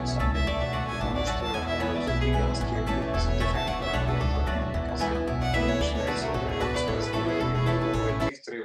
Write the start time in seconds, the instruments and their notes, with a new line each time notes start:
Already playing: upright bass B1, steel-string acoustic guitar B2, five-string banjo C#4 A4
0.08 five-string banjo E4
0.19 upright bass C#2, steel-string acoustic guitar C#3, mandolin A3 E4 C#5 A5, five-string banjo A4
0.34 five-string banjo E4, fiddle E5
0.46 upright bass D2, steel-string acoustic guitar D3, five-string banjo A3, fiddle D5
0.61 five-string banjo F#4, fiddle E5
0.73 steel-string acoustic guitar D3 A3 D4 F#4, mandolin A3 F#4 D5 A5, five-string banjo A3, fiddle F#5
0.88 five-string banjo A4, fiddle G#5
1.00 upright bass A1, steel-string acoustic guitar G#2, five-string banjo D4, fiddle A5
1.15 five-string banjo F#4, fiddle D5
1.26 steel-string acoustic guitar F#2, mandolin A3 F#4 D5 A5, five-string banjo A4, fiddle F#5
1.41 five-string banjo F#4, fiddle A5
1.54 upright bass E2, steel-string acoustic guitar E2, five-string banjo B3, fiddle G#5
1.68 five-string banjo E4, fiddle E5
1.80 steel-string acoustic guitar E3 G#3 B3 E4, mandolin B3 E4 B4 G#5, five-string banjo B3, fiddle C#5
1.95 five-string banjo E4, fiddle D5
2.07 upright bass B1, steel-string acoustic guitar B2, five-string banjo E4, fiddle E5
2.21 five-string banjo B3, fiddle G#4
2.33 steel-string acoustic guitar E3 G#3 B3 E4, mandolin B3 E4 B4 G#5, five-string banjo E4
2.48 steel-string acoustic guitar B3 E4, five-string banjo E4
2.60 upright bass A1, steel-string acoustic guitar A2, five-string banjo C#4
2.75 five-string banjo E4
2.86 steel-string acoustic guitar E3 A3 C#4 E4, mandolin A3 E4 C#5 A5, five-string banjo A4
3.02 five-string banjo A3
3.14 upright bass E1, steel-string acoustic guitar B2, resonator guitar played with a steel bar E4, five-string banjo E4, fiddle A4
3.28 five-string banjo A3, resonator guitar played with a steel bar A4, fiddle C#5
3.40 steel-string acoustic guitar C#3, mandolin A3 E4 C#5 A5, five-string banjo C#4, resonator guitar played with a steel bar C#5, fiddle E5
3.55 five-string banjo E4, resonator guitar played with a steel bar F#5, fiddle A5
3.67 upright bass D2, steel-string acoustic guitar D3, five-string banjo A3, resonator guitar played with a steel bar D5, fiddle F#5
3.81 five-string banjo F#4, resonator guitar played with a steel bar C#5, fiddle E5
3.93 upright bass B1, steel-string acoustic guitar D3 A3 D4 F#4, mandolin A3 F#4 D5 A5, five-string banjo D4, resonator guitar played with a steel bar A4, fiddle C#5
4.08 steel-string acoustic guitar D4 F#4, resonator guitar played with a steel bar G#4, five-string banjo A4, fiddle B4
4.20 upright bass C#2, steel-string acoustic guitar G#2, five-string banjo D4, resonator guitar played with a steel bar F#4, fiddle A4
4.35 five-string banjo F#4
4.46 upright bass D2, steel-string acoustic guitar F#2, mandolin A3 F#4 D5 A5, five-string banjo A3
4.62 five-string banjo F#4
4.74 upright bass E2, steel-string acoustic guitar E2, five-string banjo E4
4.89 five-string banjo E4
4.99 steel-string acoustic guitar E3 G#3 B3 E4, mandolin B3 E4 B4 G#5, five-string banjo E4
5.15 five-string banjo B3, steel-string acoustic guitar B3 E4
5.27 upright bass B1, steel-string acoustic guitar B2, five-string banjo E4
5.42 five-string banjo B3, resonator guitar played with a steel bar D5, fiddle F#5
5.54 steel-string acoustic guitar E3 G#3 B3 E4, mandolin B3 E4 B4 G#5, five-string banjo E4, resonator guitar played with a steel bar B4, fiddle E5
5.68 steel-string acoustic guitar B3 E4, five-string banjo E4, resonator guitar played with a steel bar A4, fiddle C#5
5.80 upright bass D2, steel-string acoustic guitar D3, five-string banjo D4, resonator guitar played with a steel bar A4, fiddle D5
5.95 resonator guitar played with a steel bar A4, fiddle C#5
6.07 steel-string acoustic guitar D3 A3 D4 F#4, mandolin A3 F#4 D5 A5, resonator guitar played with a steel bar F#4, five-string banjo A4, fiddle B4
6.22 five-string banjo A3, resonator guitar played with a steel bar F#4, fiddle A#4
6.33 upright bass A1, steel-string acoustic guitar C#3, resonator guitar played with a steel bar F#4, five-string banjo F#4, fiddle A4
6.48 five-string banjo A3, resonator guitar played with a steel bar E4, fiddle G#4
6.60 steel-string acoustic guitar B2, mandolin A3 F#4 D5 A5, five-string banjo D4, resonator guitar played with a steel bar F#4, fiddle B4
6.74 five-string banjo F#4, resonator guitar played with a steel bar B4, fiddle D5
6.86 upright bass A1, steel-string acoustic guitar A2, five-string banjo E4, resonator guitar played with a steel bar A4, fiddle C#5
7.02 resonator guitar played with a steel bar G#4, five-string banjo A4, fiddle B4
7.13 steel-string acoustic guitar E3 A3 C#4 E4, mandolin A3 E4 C#5 A5, five-string banjo A3, resonator guitar played with a steel bar E4, fiddle A4
7.27 resonator guitar played with a steel bar E4, five-string banjo E4, fiddle G#4
7.40 upright bass E1, steel-string acoustic guitar E2, resonator guitar played with a steel bar E4, fiddle A4, five-string banjo A4
7.54 five-string banjo A3, resonator guitar played with a steel bar E4, fiddle G#4
7.66 steel-string acoustic guitar E3 A3 C#4 E4, mandolin A3 E4 C#5 A5, resonator guitar played with a steel bar E4, five-string banjo E4, fiddle A4
7.81 steel-string acoustic guitar C#4 E4, resonator guitar played with a steel bar G#4, five-string banjo A4, fiddle B4
7.93 upright bass A1, steel-string acoustic guitar A2, five-string banjo C#4, resonator guitar played with a steel bar A4, fiddle C#5
8.08 five-string banjo A3, resonator guitar played with a steel bar C#4, fiddle E4
8.20 steel-string acoustic guitar E3 A3 C#4 E4, mandolin A3 E4 C#5 A5, five-string banjo E4, resonator guitar played with a steel bar E4, fiddle A4